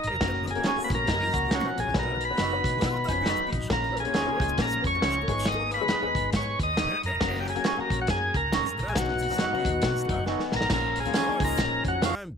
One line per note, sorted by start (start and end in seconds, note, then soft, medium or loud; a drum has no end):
0.03 0.11 G#1 medium
0.03 0.46 A#4 medium
0.03 closed hi-hat medium
0.13 0.20 F1 medium
0.21 0.56 F#1 medium
0.21 0.48 A#3 medium
0.21 0.48 C#4 medium
0.21 0.48 F#4 medium
0.21 0.48 A#4 medium
0.21 kick loud
0.21 snare loud
0.21 closed hi-hat medium
0.34 snare soft
0.47 0.67 G#4 medium
0.47 closed hi-hat medium
0.55 0.69 A#3 medium
0.55 0.70 C#4 medium
0.55 0.70 F#4 medium
0.55 0.70 A#4 medium
0.55 closed hi-hat soft
0.64 0.77 C#4 medium
0.64 0.78 F#4 medium
0.64 0.78 A#4 medium
0.64 0.78 C#5 medium
0.64 snare loud
0.64 closed hi-hat medium
0.68 0.83 G#4 medium
0.77 0.84 A3 medium
0.77 1.40 C#4 medium
0.77 1.40 F#4 medium
0.77 1.40 C#5 medium
0.77 muted fingered electric bass stroke soft
0.83 1.42 A#3 medium
0.83 0.92 B4 medium
0.90 1.05 A#1 medium
0.90 kick loud
0.90 closed hi-hat medium
0.95 1.56 A#4 loud
1.07 1.29 F#2 medium
1.07 1.33 F#3 medium
1.07 1.33 D#4 medium
1.07 kick medium
1.07 snare loud
1.07 closed hi-hat medium
1.33 1.59 C#2 medium
1.33 1.51 A#3 medium
1.33 1.50 F#4 medium
1.33 kick medium
1.33 closed hi-hat medium
1.51 1.94 F3 medium
1.51 1.93 C#4 medium
1.51 1.65 C#4 medium
1.51 1.65 F#4 medium
1.51 1.80 F#4 medium
1.51 1.65 A#4 medium
1.51 1.65 C#5 medium
1.51 snare loud
1.51 closed hi-hat medium
1.78 1.85 A#1 medium
1.78 1.97 G#4 medium
1.78 closed hi-hat medium
1.87 1.94 A#1 medium
1.94 2.31 B1 medium
1.94 2.22 B3 medium
1.94 2.22 D#4 medium
1.94 2.22 F#4 medium
1.94 2.22 B4 medium
1.94 kick loud
1.94 snare loud
1.94 closed hi-hat medium
1.99 2.24 A#4 medium
2.21 closed hi-hat medium
2.25 3.50 B4 medium
2.30 2.44 B3 medium
2.30 2.44 D#4 medium
2.30 2.44 F#4 medium
2.30 2.44 B4 medium
2.37 2.60 F#1 medium
2.37 2.52 D#4 medium
2.37 2.52 F#4 medium
2.37 2.53 B4 medium
2.37 2.53 D#5 medium
2.37 snare loud
2.37 closed hi-hat medium
2.53 3.14 B3 medium
2.53 2.59 D4 soft
2.53 3.15 F#4 medium
2.53 3.15 B4 medium
2.58 3.17 D#4 medium
2.64 2.79 B2 medium
2.64 kick medium
2.64 closed hi-hat medium
2.81 3.04 B2 medium
2.81 3.08 D#3 medium
2.81 3.07 B3 medium
2.81 kick medium
2.81 snare loud
2.81 closed hi-hat medium
3.08 3.34 F#1 medium
3.08 3.26 F3 medium
3.08 3.25 C#4 medium
3.08 kick medium
3.08 closed hi-hat medium
3.26 3.69 F#3 medium
3.26 3.39 D#4 medium
3.26 3.68 D#4 medium
3.26 3.40 F#4 medium
3.26 3.40 B4 medium
3.26 3.40 D#5 medium
3.26 snare loud
3.26 closed hi-hat medium
3.53 3.60 A#1 medium
3.53 kick medium
3.53 closed hi-hat medium
3.62 3.69 A1 medium
3.70 4.06 A#1 medium
3.70 3.97 A#3 medium
3.70 3.97 C#4 medium
3.70 3.97 F4 medium
3.70 3.97 A#4 medium
3.70 3.98 A#4 medium
3.70 kick loud
3.70 snare loud
3.70 closed hi-hat medium
3.84 snare soft
3.97 4.61 G#4 medium
3.97 closed hi-hat medium
4.05 4.20 A#3 medium
4.05 4.19 C#4 medium
4.05 4.20 F4 medium
4.05 4.20 C#5 medium
4.05 closed hi-hat soft
4.13 4.27 C#4 medium
4.13 4.27 F4 medium
4.13 4.38 G#4 medium
4.13 4.27 A#4 medium
4.13 4.27 C#5 medium
4.13 snare loud
4.13 closed hi-hat medium
4.27 4.89 A#3 medium
4.27 4.89 C#4 medium
4.27 4.89 F4 medium
4.27 4.33 G#4 medium
4.27 muted fingered electric bass stroke soft
4.33 4.92 A#4 medium
4.40 4.54 C#2 medium
4.40 4.57 G#3 medium
4.40 4.57 F4 medium
4.40 kick medium
4.40 closed hi-hat medium
4.58 4.79 A#2 medium
4.58 5.25 F3 medium
4.58 5.25 C#4 medium
4.58 kick medium
4.58 snare loud
4.58 closed hi-hat medium
4.62 4.84 A#4 medium
4.84 4.98 F2 medium
4.84 5.49 C#5 loud
4.84 kick medium
4.84 closed hi-hat medium
5.02 5.23 C#2 medium
5.02 5.15 C#4 medium
5.02 5.15 F4 medium
5.02 5.15 A#4 medium
5.02 5.16 C#5 medium
5.02 snare loud
5.02 closed hi-hat medium
5.28 5.78 G#1 medium
5.28 5.72 G#3 medium
5.28 5.72 B3 medium
5.28 5.72 D#4 medium
5.28 5.72 G#4 medium
5.28 kick medium
5.28 closed hi-hat medium
5.46 5.71 D#5 loud
5.46 snare loud
5.46 closed hi-hat medium
5.71 6.30 B4 medium
5.71 closed hi-hat medium
5.81 5.95 G#3 medium
5.81 5.95 B3 medium
5.81 5.95 D#4 medium
5.81 5.95 G#4 medium
5.88 6.02 D#4 medium
5.88 6.03 G#4 medium
5.88 6.03 B4 medium
5.88 6.03 D#5 medium
5.88 snare loud
5.88 closed hi-hat medium
6.02 6.64 G#3 medium
6.02 6.65 B3 medium
6.02 6.65 D#4 medium
6.02 6.65 G#4 medium
6.02 muted fingered electric bass stroke soft
6.15 6.30 G#1 medium
6.15 kick loud
6.15 closed hi-hat medium
6.33 6.54 G#2 medium
6.33 6.59 C#5 medium
6.33 kick medium
6.33 snare loud
6.33 closed hi-hat medium
6.59 6.84 D#2 medium
6.59 7.02 D#5 loud
6.59 kick medium
6.59 closed hi-hat medium
6.77 6.90 D#4 medium
6.77 6.90 G#4 medium
6.77 6.91 B4 medium
6.77 6.91 D#5 medium
6.77 snare loud
6.77 closed hi-hat medium
7.03 7.10 F#2 medium
7.03 7.39 A#4 medium
7.03 closed hi-hat medium
7.13 7.19 F1 medium
7.20 7.56 F#1 medium
7.20 7.48 F#3 medium
7.20 7.48 A#3 medium
7.20 7.48 C#4 medium
7.20 7.48 F#4 medium
7.20 kick loud
7.20 snare loud
7.20 closed hi-hat medium
7.34 snare soft
7.40 7.47 G4 medium
7.48 7.66 G#4 medium
7.48 closed hi-hat medium
7.55 7.69 F#3 medium
7.55 7.70 A#3 medium
7.55 7.70 C#4 medium
7.55 7.70 F#4 medium
7.55 closed hi-hat soft
7.64 7.77 C#4 medium
7.64 7.78 F#4 medium
7.64 7.79 G#4 medium
7.64 7.78 A#4 medium
7.64 7.78 C#5 medium
7.64 snare loud
7.64 closed hi-hat medium
7.77 8.39 F#3 medium
7.77 8.40 A#3 medium
7.77 8.40 C#4 medium
7.77 8.40 F#4 medium
7.77 8.00 A#4 medium
7.77 muted fingered electric bass stroke soft
7.90 8.05 A#1 medium
7.90 kick loud
7.90 closed hi-hat medium
8.01 8.09 F#4 medium
8.07 8.30 F#2 medium
8.07 8.36 G#4 medium
8.07 kick medium
8.07 snare loud
8.07 closed hi-hat medium
8.34 8.59 C#2 medium
8.34 8.65 A#4 loud
8.34 kick medium
8.34 closed hi-hat medium
8.52 8.65 C#4 medium
8.52 8.65 F#4 medium
8.52 8.65 A#4 medium
8.52 8.66 C#5 medium
8.52 snare loud
8.52 closed hi-hat medium
8.66 8.88 A#4 medium
8.79 8.86 A#1 medium
8.79 closed hi-hat medium
8.87 8.94 A#1 medium
8.87 8.97 G#4 medium
8.87 closed hi-hat soft
8.95 9.32 B1 medium
8.95 9.23 F#3 medium
8.95 9.23 B3 medium
8.95 9.23 D#4 medium
8.95 9.23 F#4 medium
8.95 10.24 F#4 medium
8.95 kick loud
8.95 snare loud
8.95 closed hi-hat medium
9.08 snare soft
9.22 closed hi-hat medium
9.30 9.45 F#3 medium
9.30 9.45 B3 medium
9.30 9.45 D#4 medium
9.30 9.45 F#4 medium
9.30 closed hi-hat soft
9.38 9.53 D#4 medium
9.38 9.53 F#4 medium
9.38 9.53 B4 medium
9.38 9.53 D#5 medium
9.38 snare loud
9.38 closed hi-hat medium
9.53 10.15 F#3 medium
9.53 10.15 B3 medium
9.53 10.15 D#4 medium
9.53 10.15 F#4 medium
9.53 muted fingered electric bass stroke soft
9.65 9.80 D#2 medium
9.65 9.82 D#5 medium
9.65 kick loud
9.65 closed hi-hat medium
9.82 10.04 B2 loud
9.82 10.09 A#3 medium
9.82 10.09 F#4 medium
9.82 10.24 F#5 medium
9.82 kick medium
9.82 snare loud
9.82 closed hi-hat medium
10.09 10.34 F#1 medium
10.09 10.27 F#3 medium
10.09 10.26 D#4 medium
10.09 kick medium
10.09 closed hi-hat medium
10.26 10.69 D#3 medium
10.26 10.68 B3 medium
10.26 10.40 D#4 medium
10.26 10.41 F#4 medium
10.26 10.41 B4 medium
10.26 10.41 D#5 medium
10.26 10.52 G#5 medium
10.26 snare soft
10.40 snare soft
10.52 10.61 A#1 medium
10.52 10.70 A#5 medium
10.52 snare medium
10.56 10.72 A#4 medium
10.61 10.69 A1 medium
10.61 snare medium
10.70 11.06 A#1 medium
10.70 10.98 F3 medium
10.70 10.98 A#3 medium
10.70 10.98 C#4 medium
10.70 10.99 F4 medium
10.70 10.99 A#4 medium
10.70 kick loud
10.70 snare loud
10.70 crash medium
10.70 tambourine medium
10.70 muted conga soft
10.96 closed hi-hat medium
11.00 11.16 G#4 medium
11.05 11.20 F3 medium
11.05 11.20 A#3 medium
11.05 11.20 C#4 medium
11.05 11.20 F4 medium
11.05 closed hi-hat soft
11.14 11.28 C#4 medium
11.14 11.28 F4 medium
11.14 11.40 G#4 medium
11.14 11.43 G#4 medium
11.14 11.28 A#4 medium
11.14 11.29 C#5 medium
11.14 snare loud
11.14 closed hi-hat medium
11.14 tambourine medium
11.14 high conga medium
11.27 11.90 F3 medium
11.27 11.90 A#3 medium
11.27 11.90 C#4 medium
11.27 11.90 D#4 medium
11.27 muted fingered electric bass stroke soft
11.40 11.55 C#2 medium
11.40 11.58 G#3 medium
11.40 11.57 F4 medium
11.40 kick loud
11.40 closed hi-hat medium
11.40 low conga medium
11.44 11.84 A#4 medium
11.57 11.80 A#2 loud
11.57 12.15 F3 medium
11.57 12.15 C#4 medium
11.57 kick medium
11.57 snare loud
11.57 closed hi-hat medium
11.57 tambourine medium
11.84 12.15 F2 medium
11.84 12.05 F#4 medium
11.84 kick medium
11.84 closed hi-hat medium
11.84 muted conga soft
12.02 12.15 C#4 medium
12.02 12.15 F4 medium
12.02 12.15 A#4 medium
12.02 12.15 C#5 medium
12.02 snare loud
12.02 closed hi-hat medium
12.02 tambourine medium
12.02 high conga medium